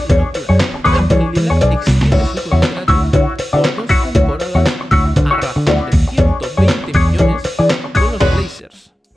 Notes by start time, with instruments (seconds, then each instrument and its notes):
0.00 muted clean electric guitar stroke
0.09 picked electric bass E2, clean electric guitar D4 G#4 C#5, kick, closed hi-hat, cowbell
0.34 muted clean electric guitar stroke, open hi-hat, cowbell
0.49 picked electric bass F#2, clean electric guitar D4 G#4 C#5
0.60 muted clean electric guitar stroke, snare, clap, closed hi-hat, cowbell
0.74 muted clean electric guitar stroke
0.84 picked electric bass E2, horn section G#3 F#4 B4, clean electric guitar D4 G#4 C#5, kick, open hi-hat
1.00 muted clean electric guitar stroke
1.10 picked electric bass E3, clean electric guitar D4 G#4 C#5, kick, closed hi-hat, cowbell
1.35 picked electric bass E3, muted clean electric guitar stroke, open hi-hat, cowbell
1.50 picked electric bass E2, clean electric guitar D4 G#4 C#5
1.61 picked electric bass B1, clean electric guitar D4 G#4 D5, closed hi-hat, cowbell
1.86 picked electric bass C2, muted clean electric guitar stroke, snare, open hi-hat
2.01 picked electric bass C#2, muted clean electric guitar stroke, snare
2.12 picked electric bass D2, clean electric guitar E4 F#4 C#5, kick, crash, cowbell
2.37 muted clean electric guitar stroke, open hi-hat, cowbell
2.52 picked electric bass E2, clean electric guitar E4 F#4 C#5
2.62 muted clean electric guitar stroke, snare, clap, closed hi-hat, cowbell
2.77 muted clean electric guitar stroke
2.88 picked electric bass D2, clean electric guitar E4 F#4 C#5, kick, open hi-hat
3.03 muted clean electric guitar stroke
3.13 picked electric bass D3, clean electric guitar E4 F#4 C#5, kick, closed hi-hat, cowbell
3.38 muted clean electric guitar stroke, muted picked electric bass stroke, open hi-hat, cowbell
3.53 picked electric bass D3, clean electric guitar E4 F#4 D5
3.64 muted clean electric guitar stroke, snare, clap, closed hi-hat, cowbell
3.78 muted clean electric guitar stroke
3.89 clean electric guitar E4 F#4 C#5, kick, open hi-hat
4.03 muted clean electric guitar stroke
4.15 picked electric bass D2, clean electric guitar E4 F#4 C#5, kick, closed hi-hat, cowbell
4.40 muted clean electric guitar stroke, open hi-hat, cowbell
4.55 picked electric bass E2, clean electric guitar E4 F#4 C#5
4.66 muted clean electric guitar stroke, snare, clap, closed hi-hat, cowbell
4.81 muted clean electric guitar stroke
4.91 picked electric bass D2, clean electric guitar E4 F#4 C#5, kick, open hi-hat
5.05 muted clean electric guitar stroke
5.16 picked electric bass D3, muted clean electric guitar stroke, kick, closed hi-hat, cowbell
5.31 clean electric guitar E4 F#4 C#5
5.42 muted clean electric guitar stroke, muted picked electric bass stroke, open hi-hat, cowbell
5.56 picked electric bass D3, muted clean electric guitar stroke
5.67 picked electric bass D2, clean electric guitar E4 F#4 D5, snare, clap, closed hi-hat, cowbell
5.92 picked electric bass D#2, muted clean electric guitar stroke, kick, open hi-hat
6.08 muted clean electric guitar stroke
6.17 picked electric bass E2, clean electric guitar D4 G#4 C#5, kick, closed hi-hat, cowbell
6.42 muted clean electric guitar stroke, open hi-hat, cowbell
6.57 picked electric bass F#2, clean electric guitar D4 G#4 C#5
6.68 snare, clap, closed hi-hat, cowbell
6.84 muted clean electric guitar stroke
6.94 picked electric bass E2, clean electric guitar D4 G#4 C#5, kick, open hi-hat
7.09 muted clean electric guitar stroke
7.18 picked electric bass E3, clean electric guitar D4 G#4 C#5, kick, closed hi-hat, cowbell
7.44 muted picked electric bass stroke, muted clean electric guitar stroke, open hi-hat, cowbell
7.59 picked electric bass E3, clean electric guitar D4 G#4 D5
7.69 muted clean electric guitar stroke, snare, clap, closed hi-hat, cowbell
7.84 muted clean electric guitar stroke
7.95 clean electric guitar D4 G#4 C#5, kick, open hi-hat
8.10 muted clean electric guitar stroke
8.20 picked electric bass E1, horn section G#3 F#4 B4, clean electric guitar D4 G#4 C#5, kick, snare, crash